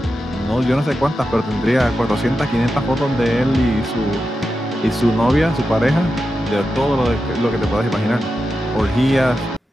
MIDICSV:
0, 0, Header, 1, 5, 480
1, 0, Start_track
1, 0, Key_signature, 3, "major"
1, 0, Tempo, 583658
1, 44, Time_signature, 6, 3, 24, 8
1, 7867, End_track
2, 0, Start_track
2, 0, Title_t, "Clean electric guitar"
2, 0, Program_c, 0, 27
2, 0, Note_on_c, 0, 64, 65
2, 273, Note_off_c, 0, 64, 0
2, 1003, Note_on_c, 0, 69, 64
2, 1487, Note_off_c, 0, 69, 0
2, 1494, Note_on_c, 0, 68, 95
2, 1728, Note_off_c, 0, 68, 0
2, 1738, Note_on_c, 0, 68, 89
2, 1966, Note_off_c, 0, 68, 0
2, 1976, Note_on_c, 0, 68, 100
2, 2205, Note_off_c, 0, 68, 0
2, 2215, Note_on_c, 0, 68, 94
2, 2454, Note_off_c, 0, 68, 0
2, 2464, Note_on_c, 0, 68, 93
2, 2694, Note_off_c, 0, 68, 0
2, 2703, Note_on_c, 0, 68, 85
2, 2923, Note_off_c, 0, 68, 0
2, 2932, Note_on_c, 0, 61, 110
2, 3166, Note_off_c, 0, 61, 0
2, 3170, Note_on_c, 0, 61, 98
2, 3408, Note_off_c, 0, 61, 0
2, 3411, Note_on_c, 0, 61, 94
2, 3648, Note_off_c, 0, 61, 0
2, 3651, Note_on_c, 0, 61, 84
2, 3904, Note_off_c, 0, 61, 0
2, 3907, Note_on_c, 0, 61, 88
2, 4137, Note_off_c, 0, 61, 0
2, 4140, Note_on_c, 0, 61, 88
2, 4370, Note_on_c, 0, 56, 91
2, 4373, Note_off_c, 0, 61, 0
2, 4376, Note_on_c, 0, 68, 103
2, 4599, Note_off_c, 0, 56, 0
2, 4605, Note_off_c, 0, 68, 0
2, 4609, Note_on_c, 0, 56, 96
2, 4615, Note_on_c, 0, 68, 85
2, 4824, Note_off_c, 0, 56, 0
2, 4834, Note_on_c, 0, 56, 93
2, 4836, Note_off_c, 0, 68, 0
2, 4845, Note_on_c, 0, 68, 98
2, 5064, Note_off_c, 0, 56, 0
2, 5067, Note_off_c, 0, 68, 0
2, 5074, Note_on_c, 0, 56, 89
2, 5077, Note_on_c, 0, 68, 97
2, 5302, Note_off_c, 0, 56, 0
2, 5310, Note_off_c, 0, 68, 0
2, 5312, Note_on_c, 0, 56, 83
2, 5320, Note_on_c, 0, 68, 93
2, 5539, Note_off_c, 0, 56, 0
2, 5549, Note_on_c, 0, 56, 89
2, 5552, Note_off_c, 0, 68, 0
2, 5562, Note_on_c, 0, 68, 89
2, 5783, Note_off_c, 0, 56, 0
2, 5789, Note_off_c, 0, 68, 0
2, 5797, Note_on_c, 0, 61, 97
2, 6043, Note_off_c, 0, 61, 0
2, 6046, Note_on_c, 0, 61, 90
2, 6295, Note_off_c, 0, 61, 0
2, 6299, Note_on_c, 0, 61, 91
2, 6524, Note_off_c, 0, 61, 0
2, 6527, Note_on_c, 0, 61, 77
2, 6764, Note_off_c, 0, 61, 0
2, 6768, Note_on_c, 0, 61, 91
2, 6999, Note_off_c, 0, 61, 0
2, 7003, Note_on_c, 0, 61, 73
2, 7247, Note_off_c, 0, 61, 0
2, 7252, Note_on_c, 0, 56, 96
2, 7259, Note_on_c, 0, 68, 88
2, 7476, Note_off_c, 0, 56, 0
2, 7485, Note_off_c, 0, 68, 0
2, 7486, Note_on_c, 0, 56, 83
2, 7495, Note_on_c, 0, 68, 108
2, 7702, Note_off_c, 0, 56, 0
2, 7712, Note_on_c, 0, 56, 91
2, 7716, Note_off_c, 0, 68, 0
2, 7726, Note_on_c, 0, 68, 99
2, 7867, Note_off_c, 0, 56, 0
2, 7867, Note_off_c, 0, 68, 0
2, 7867, End_track
3, 0, Start_track
3, 0, Title_t, "Distorted electric guitar"
3, 0, Program_c, 1, 30
3, 44, Note_on_c, 1, 52, 76
3, 47, Note_on_c, 1, 57, 85
3, 49, Note_on_c, 1, 59, 86
3, 55, Note_on_c, 1, 64, 84
3, 281, Note_off_c, 1, 64, 0
3, 283, Note_off_c, 1, 59, 0
3, 284, Note_off_c, 1, 57, 0
3, 285, Note_off_c, 1, 52, 0
3, 291, Note_on_c, 1, 64, 69
3, 293, Note_on_c, 1, 59, 61
3, 294, Note_on_c, 1, 57, 55
3, 298, Note_on_c, 1, 52, 59
3, 521, Note_off_c, 1, 52, 0
3, 521, Note_off_c, 1, 57, 0
3, 525, Note_off_c, 1, 59, 0
3, 527, Note_off_c, 1, 64, 0
3, 531, Note_on_c, 1, 52, 61
3, 531, Note_on_c, 1, 57, 62
3, 535, Note_on_c, 1, 59, 67
3, 537, Note_on_c, 1, 64, 73
3, 763, Note_off_c, 1, 64, 0
3, 769, Note_off_c, 1, 57, 0
3, 770, Note_off_c, 1, 52, 0
3, 772, Note_off_c, 1, 59, 0
3, 773, Note_on_c, 1, 64, 79
3, 781, Note_on_c, 1, 57, 68
3, 781, Note_on_c, 1, 59, 71
3, 782, Note_on_c, 1, 52, 65
3, 990, Note_off_c, 1, 52, 0
3, 992, Note_off_c, 1, 57, 0
3, 998, Note_off_c, 1, 59, 0
3, 1000, Note_on_c, 1, 52, 65
3, 1002, Note_on_c, 1, 57, 65
3, 1004, Note_off_c, 1, 64, 0
3, 1008, Note_on_c, 1, 59, 58
3, 1013, Note_on_c, 1, 64, 67
3, 1231, Note_off_c, 1, 64, 0
3, 1234, Note_off_c, 1, 59, 0
3, 1239, Note_off_c, 1, 57, 0
3, 1241, Note_on_c, 1, 64, 71
3, 1244, Note_on_c, 1, 59, 64
3, 1245, Note_off_c, 1, 52, 0
3, 1249, Note_on_c, 1, 57, 60
3, 1255, Note_on_c, 1, 52, 52
3, 1480, Note_on_c, 1, 45, 96
3, 1481, Note_off_c, 1, 52, 0
3, 1482, Note_off_c, 1, 57, 0
3, 1486, Note_off_c, 1, 64, 0
3, 1487, Note_off_c, 1, 59, 0
3, 1491, Note_on_c, 1, 52, 97
3, 1492, Note_on_c, 1, 57, 103
3, 1497, Note_on_c, 1, 61, 111
3, 1503, Note_on_c, 1, 64, 105
3, 1721, Note_off_c, 1, 45, 0
3, 1721, Note_off_c, 1, 52, 0
3, 1724, Note_on_c, 1, 45, 77
3, 1730, Note_off_c, 1, 57, 0
3, 1731, Note_on_c, 1, 52, 74
3, 1732, Note_off_c, 1, 64, 0
3, 1734, Note_on_c, 1, 57, 82
3, 1735, Note_off_c, 1, 61, 0
3, 1738, Note_on_c, 1, 61, 97
3, 1742, Note_on_c, 1, 64, 74
3, 1956, Note_off_c, 1, 52, 0
3, 1962, Note_off_c, 1, 45, 0
3, 1965, Note_on_c, 1, 45, 79
3, 1966, Note_on_c, 1, 52, 76
3, 1968, Note_off_c, 1, 57, 0
3, 1971, Note_on_c, 1, 57, 78
3, 1974, Note_off_c, 1, 64, 0
3, 1976, Note_off_c, 1, 61, 0
3, 1980, Note_on_c, 1, 61, 81
3, 1984, Note_on_c, 1, 64, 92
3, 2191, Note_off_c, 1, 45, 0
3, 2194, Note_off_c, 1, 52, 0
3, 2194, Note_on_c, 1, 45, 79
3, 2204, Note_off_c, 1, 57, 0
3, 2204, Note_on_c, 1, 52, 89
3, 2206, Note_off_c, 1, 64, 0
3, 2207, Note_on_c, 1, 57, 102
3, 2210, Note_off_c, 1, 61, 0
3, 2214, Note_on_c, 1, 61, 100
3, 2216, Note_on_c, 1, 64, 103
3, 2423, Note_off_c, 1, 52, 0
3, 2424, Note_off_c, 1, 45, 0
3, 2428, Note_on_c, 1, 45, 92
3, 2432, Note_on_c, 1, 52, 92
3, 2438, Note_off_c, 1, 57, 0
3, 2441, Note_off_c, 1, 61, 0
3, 2441, Note_off_c, 1, 64, 0
3, 2441, Note_on_c, 1, 57, 98
3, 2444, Note_on_c, 1, 61, 89
3, 2451, Note_on_c, 1, 64, 90
3, 2677, Note_off_c, 1, 52, 0
3, 2678, Note_off_c, 1, 45, 0
3, 2681, Note_on_c, 1, 45, 86
3, 2687, Note_on_c, 1, 52, 82
3, 2689, Note_off_c, 1, 57, 0
3, 2690, Note_off_c, 1, 64, 0
3, 2692, Note_on_c, 1, 57, 91
3, 2695, Note_off_c, 1, 61, 0
3, 2699, Note_on_c, 1, 61, 84
3, 2700, Note_on_c, 1, 64, 88
3, 2912, Note_off_c, 1, 45, 0
3, 2912, Note_off_c, 1, 52, 0
3, 2915, Note_on_c, 1, 45, 105
3, 2915, Note_on_c, 1, 50, 117
3, 2921, Note_off_c, 1, 64, 0
3, 2922, Note_off_c, 1, 57, 0
3, 2926, Note_on_c, 1, 57, 108
3, 2928, Note_off_c, 1, 61, 0
3, 2931, Note_on_c, 1, 62, 114
3, 2935, Note_on_c, 1, 66, 111
3, 3148, Note_off_c, 1, 45, 0
3, 3150, Note_off_c, 1, 50, 0
3, 3151, Note_on_c, 1, 45, 79
3, 3157, Note_off_c, 1, 62, 0
3, 3159, Note_on_c, 1, 50, 83
3, 3161, Note_off_c, 1, 57, 0
3, 3164, Note_on_c, 1, 57, 75
3, 3167, Note_off_c, 1, 66, 0
3, 3167, Note_on_c, 1, 62, 73
3, 3176, Note_on_c, 1, 66, 77
3, 3391, Note_off_c, 1, 50, 0
3, 3392, Note_off_c, 1, 45, 0
3, 3396, Note_on_c, 1, 45, 88
3, 3400, Note_on_c, 1, 50, 96
3, 3401, Note_off_c, 1, 57, 0
3, 3401, Note_off_c, 1, 62, 0
3, 3404, Note_off_c, 1, 66, 0
3, 3404, Note_on_c, 1, 57, 83
3, 3411, Note_on_c, 1, 62, 92
3, 3413, Note_on_c, 1, 66, 95
3, 3623, Note_off_c, 1, 45, 0
3, 3625, Note_off_c, 1, 50, 0
3, 3626, Note_on_c, 1, 45, 92
3, 3634, Note_off_c, 1, 57, 0
3, 3635, Note_off_c, 1, 62, 0
3, 3635, Note_on_c, 1, 50, 88
3, 3638, Note_on_c, 1, 57, 105
3, 3639, Note_off_c, 1, 66, 0
3, 3645, Note_on_c, 1, 62, 89
3, 3648, Note_on_c, 1, 66, 96
3, 3877, Note_off_c, 1, 50, 0
3, 3878, Note_off_c, 1, 45, 0
3, 3881, Note_on_c, 1, 45, 86
3, 3882, Note_off_c, 1, 62, 0
3, 3887, Note_on_c, 1, 50, 89
3, 3888, Note_off_c, 1, 57, 0
3, 3891, Note_off_c, 1, 66, 0
3, 3892, Note_on_c, 1, 57, 86
3, 3892, Note_on_c, 1, 62, 101
3, 3900, Note_on_c, 1, 66, 87
3, 4113, Note_off_c, 1, 50, 0
3, 4114, Note_off_c, 1, 45, 0
3, 4117, Note_on_c, 1, 45, 92
3, 4121, Note_off_c, 1, 62, 0
3, 4123, Note_off_c, 1, 57, 0
3, 4123, Note_on_c, 1, 50, 89
3, 4124, Note_off_c, 1, 66, 0
3, 4126, Note_on_c, 1, 57, 87
3, 4131, Note_on_c, 1, 62, 93
3, 4134, Note_on_c, 1, 66, 106
3, 4351, Note_off_c, 1, 50, 0
3, 4352, Note_off_c, 1, 45, 0
3, 4355, Note_on_c, 1, 45, 100
3, 4356, Note_off_c, 1, 62, 0
3, 4357, Note_off_c, 1, 66, 0
3, 4363, Note_off_c, 1, 57, 0
3, 4365, Note_on_c, 1, 52, 114
3, 4366, Note_on_c, 1, 57, 117
3, 4371, Note_on_c, 1, 61, 107
3, 4375, Note_on_c, 1, 64, 115
3, 4596, Note_off_c, 1, 52, 0
3, 4599, Note_off_c, 1, 45, 0
3, 4602, Note_on_c, 1, 45, 75
3, 4606, Note_on_c, 1, 52, 73
3, 4607, Note_off_c, 1, 57, 0
3, 4608, Note_off_c, 1, 64, 0
3, 4611, Note_on_c, 1, 57, 99
3, 4614, Note_off_c, 1, 61, 0
3, 4617, Note_on_c, 1, 61, 95
3, 4618, Note_on_c, 1, 64, 85
3, 4837, Note_off_c, 1, 52, 0
3, 4838, Note_off_c, 1, 45, 0
3, 4841, Note_on_c, 1, 45, 74
3, 4846, Note_off_c, 1, 57, 0
3, 4847, Note_on_c, 1, 52, 90
3, 4849, Note_on_c, 1, 57, 87
3, 4851, Note_off_c, 1, 61, 0
3, 4853, Note_off_c, 1, 64, 0
3, 4855, Note_on_c, 1, 61, 84
3, 4863, Note_on_c, 1, 64, 89
3, 5077, Note_off_c, 1, 52, 0
3, 5082, Note_off_c, 1, 45, 0
3, 5085, Note_on_c, 1, 45, 89
3, 5087, Note_on_c, 1, 52, 98
3, 5091, Note_off_c, 1, 64, 0
3, 5094, Note_off_c, 1, 57, 0
3, 5098, Note_on_c, 1, 57, 94
3, 5101, Note_off_c, 1, 61, 0
3, 5101, Note_on_c, 1, 64, 108
3, 5104, Note_on_c, 1, 61, 102
3, 5323, Note_off_c, 1, 45, 0
3, 5324, Note_off_c, 1, 52, 0
3, 5326, Note_on_c, 1, 45, 89
3, 5333, Note_off_c, 1, 57, 0
3, 5334, Note_on_c, 1, 52, 86
3, 5335, Note_off_c, 1, 64, 0
3, 5337, Note_on_c, 1, 57, 83
3, 5338, Note_off_c, 1, 61, 0
3, 5341, Note_on_c, 1, 61, 90
3, 5345, Note_on_c, 1, 64, 99
3, 5554, Note_off_c, 1, 52, 0
3, 5555, Note_off_c, 1, 45, 0
3, 5558, Note_on_c, 1, 45, 82
3, 5564, Note_on_c, 1, 52, 93
3, 5565, Note_off_c, 1, 64, 0
3, 5567, Note_off_c, 1, 57, 0
3, 5568, Note_off_c, 1, 61, 0
3, 5570, Note_on_c, 1, 57, 93
3, 5571, Note_on_c, 1, 61, 93
3, 5575, Note_on_c, 1, 64, 89
3, 5782, Note_off_c, 1, 45, 0
3, 5785, Note_on_c, 1, 45, 109
3, 5790, Note_off_c, 1, 52, 0
3, 5793, Note_on_c, 1, 50, 112
3, 5796, Note_off_c, 1, 64, 0
3, 5797, Note_off_c, 1, 57, 0
3, 5800, Note_on_c, 1, 57, 102
3, 5801, Note_off_c, 1, 61, 0
3, 5804, Note_on_c, 1, 62, 116
3, 5808, Note_on_c, 1, 66, 118
3, 6026, Note_off_c, 1, 50, 0
3, 6030, Note_off_c, 1, 45, 0
3, 6033, Note_on_c, 1, 45, 74
3, 6036, Note_on_c, 1, 50, 74
3, 6041, Note_off_c, 1, 57, 0
3, 6042, Note_off_c, 1, 66, 0
3, 6043, Note_off_c, 1, 62, 0
3, 6044, Note_on_c, 1, 57, 77
3, 6052, Note_on_c, 1, 66, 87
3, 6053, Note_on_c, 1, 62, 78
3, 6270, Note_off_c, 1, 50, 0
3, 6274, Note_off_c, 1, 45, 0
3, 6277, Note_on_c, 1, 45, 75
3, 6280, Note_on_c, 1, 50, 85
3, 6283, Note_off_c, 1, 57, 0
3, 6284, Note_off_c, 1, 62, 0
3, 6284, Note_off_c, 1, 66, 0
3, 6286, Note_on_c, 1, 57, 88
3, 6293, Note_on_c, 1, 62, 93
3, 6294, Note_on_c, 1, 66, 79
3, 6523, Note_off_c, 1, 45, 0
3, 6526, Note_off_c, 1, 50, 0
3, 6526, Note_on_c, 1, 45, 101
3, 6531, Note_off_c, 1, 62, 0
3, 6534, Note_off_c, 1, 57, 0
3, 6535, Note_off_c, 1, 66, 0
3, 6536, Note_on_c, 1, 50, 93
3, 6537, Note_on_c, 1, 57, 87
3, 6541, Note_on_c, 1, 62, 101
3, 6544, Note_on_c, 1, 66, 99
3, 6759, Note_off_c, 1, 50, 0
3, 6760, Note_off_c, 1, 45, 0
3, 6763, Note_on_c, 1, 45, 84
3, 6769, Note_off_c, 1, 62, 0
3, 6769, Note_on_c, 1, 50, 93
3, 6772, Note_off_c, 1, 57, 0
3, 6773, Note_off_c, 1, 66, 0
3, 6775, Note_on_c, 1, 57, 80
3, 6779, Note_on_c, 1, 62, 96
3, 6783, Note_on_c, 1, 66, 93
3, 6995, Note_off_c, 1, 45, 0
3, 6998, Note_on_c, 1, 45, 85
3, 6999, Note_off_c, 1, 50, 0
3, 7007, Note_off_c, 1, 57, 0
3, 7009, Note_off_c, 1, 62, 0
3, 7009, Note_off_c, 1, 66, 0
3, 7009, Note_on_c, 1, 50, 87
3, 7010, Note_on_c, 1, 57, 87
3, 7019, Note_on_c, 1, 62, 92
3, 7019, Note_on_c, 1, 66, 82
3, 7231, Note_off_c, 1, 50, 0
3, 7236, Note_off_c, 1, 62, 0
3, 7236, Note_off_c, 1, 66, 0
3, 7237, Note_off_c, 1, 45, 0
3, 7240, Note_on_c, 1, 45, 97
3, 7247, Note_on_c, 1, 52, 106
3, 7249, Note_off_c, 1, 57, 0
3, 7253, Note_on_c, 1, 57, 112
3, 7255, Note_on_c, 1, 61, 105
3, 7259, Note_on_c, 1, 64, 100
3, 7483, Note_off_c, 1, 52, 0
3, 7484, Note_off_c, 1, 45, 0
3, 7487, Note_on_c, 1, 45, 69
3, 7493, Note_off_c, 1, 57, 0
3, 7493, Note_on_c, 1, 52, 85
3, 7496, Note_on_c, 1, 57, 70
3, 7497, Note_off_c, 1, 61, 0
3, 7497, Note_off_c, 1, 64, 0
3, 7500, Note_on_c, 1, 61, 79
3, 7507, Note_on_c, 1, 64, 89
3, 7719, Note_off_c, 1, 45, 0
3, 7722, Note_off_c, 1, 52, 0
3, 7722, Note_on_c, 1, 45, 68
3, 7732, Note_on_c, 1, 52, 83
3, 7733, Note_off_c, 1, 57, 0
3, 7735, Note_off_c, 1, 64, 0
3, 7736, Note_on_c, 1, 57, 84
3, 7740, Note_off_c, 1, 61, 0
3, 7744, Note_on_c, 1, 61, 91
3, 7744, Note_on_c, 1, 64, 94
3, 7867, Note_off_c, 1, 45, 0
3, 7867, Note_off_c, 1, 52, 0
3, 7867, Note_off_c, 1, 57, 0
3, 7867, Note_off_c, 1, 61, 0
3, 7867, Note_off_c, 1, 64, 0
3, 7867, End_track
4, 0, Start_track
4, 0, Title_t, "Fingered electric bass"
4, 0, Program_c, 2, 33
4, 31, Note_on_c, 2, 28, 76
4, 460, Note_off_c, 2, 28, 0
4, 513, Note_on_c, 2, 33, 67
4, 625, Note_off_c, 2, 33, 0
4, 757, Note_on_c, 2, 28, 70
4, 867, Note_off_c, 2, 28, 0
4, 1010, Note_on_c, 2, 28, 77
4, 1115, Note_off_c, 2, 28, 0
4, 1249, Note_on_c, 2, 32, 90
4, 1354, Note_off_c, 2, 32, 0
4, 1480, Note_on_c, 2, 33, 82
4, 2012, Note_off_c, 2, 33, 0
4, 2091, Note_on_c, 2, 33, 97
4, 2302, Note_off_c, 2, 33, 0
4, 2334, Note_on_c, 2, 32, 83
4, 2438, Note_off_c, 2, 32, 0
4, 2570, Note_on_c, 2, 33, 90
4, 2887, Note_off_c, 2, 33, 0
4, 2925, Note_on_c, 2, 33, 91
4, 3033, Note_off_c, 2, 33, 0
4, 3037, Note_on_c, 2, 37, 83
4, 3149, Note_off_c, 2, 37, 0
4, 3268, Note_on_c, 2, 33, 80
4, 3488, Note_off_c, 2, 33, 0
4, 3636, Note_on_c, 2, 45, 90
4, 3853, Note_off_c, 2, 45, 0
4, 4002, Note_on_c, 2, 33, 94
4, 4321, Note_off_c, 2, 33, 0
4, 4358, Note_on_c, 2, 33, 85
4, 4889, Note_off_c, 2, 33, 0
4, 4964, Note_on_c, 2, 33, 95
4, 5176, Note_off_c, 2, 33, 0
4, 5208, Note_on_c, 2, 32, 84
4, 5313, Note_off_c, 2, 32, 0
4, 5455, Note_on_c, 2, 33, 84
4, 5767, Note_off_c, 2, 33, 0
4, 5796, Note_on_c, 2, 33, 98
4, 5906, Note_off_c, 2, 33, 0
4, 5941, Note_on_c, 2, 37, 81
4, 6040, Note_off_c, 2, 37, 0
4, 6179, Note_on_c, 2, 33, 78
4, 6383, Note_off_c, 2, 33, 0
4, 6533, Note_on_c, 2, 45, 89
4, 6740, Note_off_c, 2, 45, 0
4, 6886, Note_on_c, 2, 33, 91
4, 7200, Note_off_c, 2, 33, 0
4, 7236, Note_on_c, 2, 33, 94
4, 7764, Note_off_c, 2, 33, 0
4, 7867, End_track
5, 0, Start_track
5, 0, Title_t, "Drums"
5, 30, Note_on_c, 9, 42, 60
5, 31, Note_on_c, 9, 36, 82
5, 112, Note_off_c, 9, 42, 0
5, 114, Note_off_c, 9, 36, 0
5, 272, Note_on_c, 9, 42, 55
5, 355, Note_off_c, 9, 42, 0
5, 512, Note_on_c, 9, 42, 53
5, 594, Note_off_c, 9, 42, 0
5, 752, Note_on_c, 9, 42, 63
5, 754, Note_on_c, 9, 38, 92
5, 834, Note_off_c, 9, 42, 0
5, 837, Note_off_c, 9, 38, 0
5, 1000, Note_on_c, 9, 42, 51
5, 1082, Note_off_c, 9, 42, 0
5, 1239, Note_on_c, 9, 42, 45
5, 1242, Note_on_c, 9, 38, 46
5, 1321, Note_off_c, 9, 42, 0
5, 1324, Note_off_c, 9, 38, 0
5, 1364, Note_on_c, 9, 38, 77
5, 1446, Note_off_c, 9, 38, 0
5, 1481, Note_on_c, 9, 49, 116
5, 1481, Note_on_c, 9, 51, 95
5, 1482, Note_on_c, 9, 36, 97
5, 1563, Note_off_c, 9, 49, 0
5, 1563, Note_off_c, 9, 51, 0
5, 1564, Note_off_c, 9, 36, 0
5, 1724, Note_on_c, 9, 51, 72
5, 1807, Note_off_c, 9, 51, 0
5, 1963, Note_on_c, 9, 51, 80
5, 2045, Note_off_c, 9, 51, 0
5, 2204, Note_on_c, 9, 51, 104
5, 2207, Note_on_c, 9, 38, 107
5, 2287, Note_off_c, 9, 51, 0
5, 2289, Note_off_c, 9, 38, 0
5, 2442, Note_on_c, 9, 51, 88
5, 2524, Note_off_c, 9, 51, 0
5, 2681, Note_on_c, 9, 51, 82
5, 2763, Note_off_c, 9, 51, 0
5, 2917, Note_on_c, 9, 51, 93
5, 2923, Note_on_c, 9, 36, 104
5, 3000, Note_off_c, 9, 51, 0
5, 3005, Note_off_c, 9, 36, 0
5, 3162, Note_on_c, 9, 51, 81
5, 3244, Note_off_c, 9, 51, 0
5, 3398, Note_on_c, 9, 51, 75
5, 3480, Note_off_c, 9, 51, 0
5, 3639, Note_on_c, 9, 51, 106
5, 3642, Note_on_c, 9, 38, 114
5, 3721, Note_off_c, 9, 51, 0
5, 3724, Note_off_c, 9, 38, 0
5, 3877, Note_on_c, 9, 51, 74
5, 3959, Note_off_c, 9, 51, 0
5, 4120, Note_on_c, 9, 51, 68
5, 4202, Note_off_c, 9, 51, 0
5, 4358, Note_on_c, 9, 51, 96
5, 4360, Note_on_c, 9, 36, 103
5, 4440, Note_off_c, 9, 51, 0
5, 4442, Note_off_c, 9, 36, 0
5, 4601, Note_on_c, 9, 51, 76
5, 4683, Note_off_c, 9, 51, 0
5, 4839, Note_on_c, 9, 51, 71
5, 4921, Note_off_c, 9, 51, 0
5, 5077, Note_on_c, 9, 51, 99
5, 5080, Note_on_c, 9, 38, 115
5, 5159, Note_off_c, 9, 51, 0
5, 5162, Note_off_c, 9, 38, 0
5, 5316, Note_on_c, 9, 51, 79
5, 5398, Note_off_c, 9, 51, 0
5, 5557, Note_on_c, 9, 51, 77
5, 5639, Note_off_c, 9, 51, 0
5, 5800, Note_on_c, 9, 36, 102
5, 5802, Note_on_c, 9, 51, 89
5, 5883, Note_off_c, 9, 36, 0
5, 5885, Note_off_c, 9, 51, 0
5, 6046, Note_on_c, 9, 51, 85
5, 6128, Note_off_c, 9, 51, 0
5, 6277, Note_on_c, 9, 51, 79
5, 6280, Note_on_c, 9, 36, 80
5, 6359, Note_off_c, 9, 51, 0
5, 6362, Note_off_c, 9, 36, 0
5, 6514, Note_on_c, 9, 51, 107
5, 6517, Note_on_c, 9, 38, 118
5, 6597, Note_off_c, 9, 51, 0
5, 6599, Note_off_c, 9, 38, 0
5, 6754, Note_on_c, 9, 51, 86
5, 6836, Note_off_c, 9, 51, 0
5, 6994, Note_on_c, 9, 51, 71
5, 7076, Note_off_c, 9, 51, 0
5, 7228, Note_on_c, 9, 49, 90
5, 7237, Note_on_c, 9, 36, 109
5, 7311, Note_off_c, 9, 49, 0
5, 7320, Note_off_c, 9, 36, 0
5, 7475, Note_on_c, 9, 51, 72
5, 7557, Note_off_c, 9, 51, 0
5, 7708, Note_on_c, 9, 51, 78
5, 7790, Note_off_c, 9, 51, 0
5, 7867, End_track
0, 0, End_of_file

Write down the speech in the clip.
no, yo no sé cuántas, pero tendría 400, 500 fotos de él y su, y su novia, su pareja, de todo lo, de lo que te puedas imaginar. Orgías,